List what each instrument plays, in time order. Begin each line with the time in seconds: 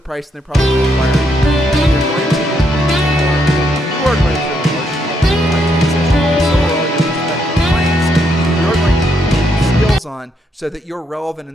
0.54 fingered electric bass C2, overdriven electric guitar C3 E3 G3 C4 E4, tonewheel organ G4 C5 E5 G5, kick, ride
0.58 sitar G4
0.83 overdriven electric guitar E3 G3 C4 E4, ride
1.00 snare
1.13 overdriven electric guitar C3 E3 G3 C4 E4, snare, ride
1.28 overdriven electric guitar G3 C4 E4
1.43 sitar D4, muted overdriven electric guitar stroke, kick, ride
1.57 overdriven electric guitar G3 C4 E4
1.72 fingered electric bass C2, overdriven electric guitar E3 G3 C4 E4, sitar E4, ride
1.86 overdriven electric guitar G3 C4 E4, kick
2.01 overdriven electric guitar E3 G3 C4 E4, ride
2.17 snare
2.30 overdriven electric guitar C3 E3 G3 C4 E4, snare, ride
2.44 overdriven electric guitar G3 C4 E4
2.55 overdriven electric guitar D3 A3, sitar D4, tonewheel organ A4
2.59 fingered electric bass D2, overdriven electric guitar D4 F#4, tonewheel organ D5 F#5 A5, kick, ride
2.73 overdriven electric guitar A3 D4 F#4
2.87 overdriven electric guitar D3 A3 D4 F#4, sitar F#4, ride
3.17 overdriven electric guitar D3 A3 D4 F#4, ride
3.46 overdriven electric guitar D3 A3 D4 F#4, snare, ride
3.61 overdriven electric guitar A3 D4 F#4
3.76 muted overdriven electric guitar stroke, ride
3.91 overdriven electric guitar A3 D4 F#4
4.05 fingered electric bass D2, overdriven electric guitar D3 A3 D4 F#4, ride
4.18 overdriven electric guitar A3 D4 F#4, sitar E4, kick
4.33 overdriven electric guitar D3 A3 D4 F#4, ride
4.63 overdriven electric guitar D3 A3 D4 F#4, snare, ride
4.77 overdriven electric guitar A3 D4 F#4
4.93 ride
5.07 overdriven electric guitar A3 D4 F#4
5.21 overdriven electric guitar E2 B2 E3 G#3 B3 G#4, fingered electric bass E2, sitar G#4, tonewheel organ B4 E5 G#5 B5, kick, ride
5.50 overdriven electric guitar E3 G#3 B3 G#4, ride
5.79 overdriven electric guitar E2 B2 E3 G#3 B3 G#4, snare, ride
5.94 overdriven electric guitar E3 G#3 B3 G#4
6.10 sitar D4, muted overdriven electric guitar stroke, kick, ride
6.24 overdriven electric guitar E3 G#3 B3 G#4
6.39 fingered electric bass E2, overdriven electric guitar E3 G#3 B3 G#4, sitar E4, ride
6.52 overdriven electric guitar E3 G#3 B3 G#4, kick
6.67 overdriven electric guitar E3 G#3 B3 G#4, ride
6.95 overdriven electric guitar E2 B2 E3 G#3 B3 G#4, ride
6.99 snare
7.10 overdriven electric guitar E3 G#3 B3 G#4
7.28 ride
7.39 overdriven electric guitar E3 G#3 B3 G#4
7.53 overdriven electric guitar E2 B2 E3 G#3 B3 G#4, fingered electric bass E2, kick, ride
7.58 sitar F#4
7.71 kick
7.82 overdriven electric guitar E3 G#3 B3 G#4, ride
8.12 overdriven electric guitar E2 B2 E3 G#3 B3 G#4, snare, ride
8.27 overdriven electric guitar E3 G#3 B3 G#4
8.42 muted overdriven electric guitar stroke, ride
8.56 overdriven electric guitar E3 G#3 B3 G#4
8.70 overdriven electric guitar E3 G#3 B3 G#4, ride
8.74 fingered electric bass E2
8.85 overdriven electric guitar E3 G#3 B3 G#4, kick
9.00 fingered electric bass F#1, overdriven electric guitar E3 G#3 B3 G#4, ride
9.30 fingered electric bass G#1, overdriven electric guitar E2 B2 E3 G#3 B3 G#4, snare, ride
9.44 overdriven electric guitar E3 G#3 B3 G#4
9.60 fingered electric bass B1, snare
9.73 overdriven electric guitar E3 G#3 B3 G#4, floor tom
9.88 fingered electric bass C2, overdriven electric guitar C3 E3 G3 C4 G4, sitar G4, kick, ride
9.92 tonewheel organ C5 G5 C6